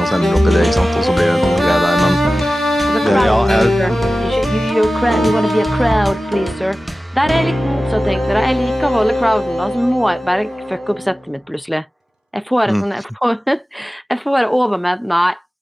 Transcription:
Already playing: upright bass D#2, tenor saxophone D4
0.21 tenor saxophone G3
0.35 upright bass D2, hi-hat pedal
0.49 snare
0.60 grand piano A#3 D#4 A4 D5, tenor saxophone A#3, snare
0.76 upright bass D#2, kick, crash
1.03 tenor saxophone C4
1.16 upright bass G2, snare, hi-hat pedal, ride
1.42 grand piano G3 C4 F4 A#4, kick, ride
1.57 upright bass D2, tenor saxophone D4, ride
1.84 muted upright bass stroke
1.98 upright bass C2, snare, hi-hat pedal, ride
2.24 grand piano A3 D4 G4 C5, tenor saxophone D#4, kick
2.38 upright bass D#2, tenor saxophone D4, ride
2.79 upright bass D2, hi-hat pedal, ride
3.05 grand piano F3 A#3 D#4 A4, tenor saxophone G3, ride
3.20 upright bass C2, ride
3.48 tenor saxophone G3
3.61 upright bass A#1, hi-hat pedal, ride
3.89 tenor saxophone A#3
4.02 upright bass G1, grand piano G3 C4 F4 A#4, ride
4.29 tenor saxophone C4
4.42 upright bass C2, tenor saxophone D4, hi-hat pedal, ride
4.68 tenor saxophone D#4, muted upright bass stroke, ride
4.83 upright bass D2, ride
5.09 grand piano F3 A#3 D#4 A4, snare
5.24 upright bass A#1, hi-hat pedal, ride
5.50 ride
5.64 upright bass C2, ride
5.91 kick
6.05 upright bass D2, hi-hat pedal, ride
6.32 grand piano G3 C4 F4 A#4, ride
6.46 upright bass D#2, ride
6.73 ride
6.87 upright bass F2, hi-hat pedal, ride
7.23 grand piano C3 G3
7.28 upright bass C2, tenor saxophone C3 C4, grand piano D4 D#4, kick, crash
7.33 grand piano F4 A#4
7.55 cymbal swell
7.70 grand piano D5
7.77 grand piano F5
7.85 grand piano A5
7.94 grand piano C6
8.04 grand piano D#6
8.15 grand piano G6
8.27 grand piano A#6
8.39 grand piano D7

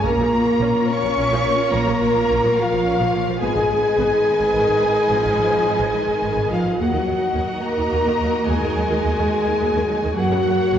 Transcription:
0.03 double bass section A#1, string section A#3 F4 A#4 C#5, cello section A#3, viola section C#4 F4, french horn section A#4, violin section A#5
0.17 double bass section A#1, viola section F3
0.33 double bass section A#1, viola section A#3
0.60 double bass section A#1, viola section C#4
0.87 cello section C#4, french horn section C#5, violin section C#6
1.03 double bass section A#1, viola section F3
1.17 double bass section A#1, viola section C#4
1.31 double bass section A#1, viola section F3
1.45 double bass section A#1, viola section A#3
1.72 double bass section A#1, cello section A#3, viola section C#4, french horn section A#4, violin section A#5
1.86 double bass section A#1, viola section F3
2.00 double bass section A#1, viola section A#3
2.15 double bass section A#1, viola section F3
2.29 double bass section A#1, viola section C#4
2.43 double bass section A#1, viola section F3
2.56 cello section F3, french horn section F4, violin section F5
2.72 double bass section A#1, viola section F3
2.85 double bass section A#1, viola section C#4
3.00 double bass section A#1, viola section F3
3.13 double bass section A#1, viola section A#3
3.27 double bass section A#1, viola section F3
3.40 double bass section G#1, cello section G#3, viola section B3 G#4, string section D#4 G#4 B4 D#5, french horn section G#4, violin section G#5
3.56 double bass section G#1, viola section D#3
3.70 double bass section G#1, viola section G#3
3.98 double bass section G#1, viola section B3
4.27 viola section D#3
4.41 double bass section G#1
4.55 double bass section G#1
4.68 double bass section G#1
4.83 double bass section G#1
5.11 double bass section G#1, viola section F3
5.26 double bass section G#1
5.39 double bass section G#1
5.54 double bass section G#1
5.66 double bass section G#1
5.80 double bass section G#1
5.96 viola section D#3
6.09 double bass section G#1
6.23 double bass section G#1
6.37 double bass section G#1
6.50 double bass section G#1, cello section F3, french horn section F4, violin section F5
6.64 double bass section G#1
6.78 double bass section D#2, cello section F#3, viola section A#3 F#4, string section D#4 F#4 A#4 D#5, french horn section F#4, violin section F#5
6.93 double bass section D#2, viola section D#3
7.07 double bass section D#2, viola section F#3
7.35 double bass section D#2, viola section A#3
7.61 cello section A#3, french horn section A#4, violin section A#5
7.78 double bass section D#2, viola section D#3
7.92 double bass section D#2, viola section A#3
8.06 double bass section D#2, viola section D#3
8.20 double bass section D#2, viola section F#3
8.46 double bass section D#2, cello section G#3, viola section A#3, french horn section G#4, violin section G#5
8.61 double bass section D#2, viola section D#3
8.76 double bass section D#2, viola section F#3
8.90 double bass section D#2, viola section D#3
9.04 double bass section D#2, viola section A#3
9.19 double bass section D#2, viola section D#3
9.47 double bass section D#2, viola section D#3
9.60 double bass section D#2, viola section A#3
9.74 double bass section D#2, viola section D#3
9.88 double bass section D#2, viola section F#3
10.02 double bass section D#2, viola section D#3
10.14 double bass section F#2, cello section F#3, string section A#3 F#4 A#4 C#5, viola section A#3 F#4, french horn section F#4, violin section F#5
10.31 double bass section F#2, viola section C#3
10.44 double bass section F#2, viola section F#3
10.72 double bass section F#2, viola section A#3

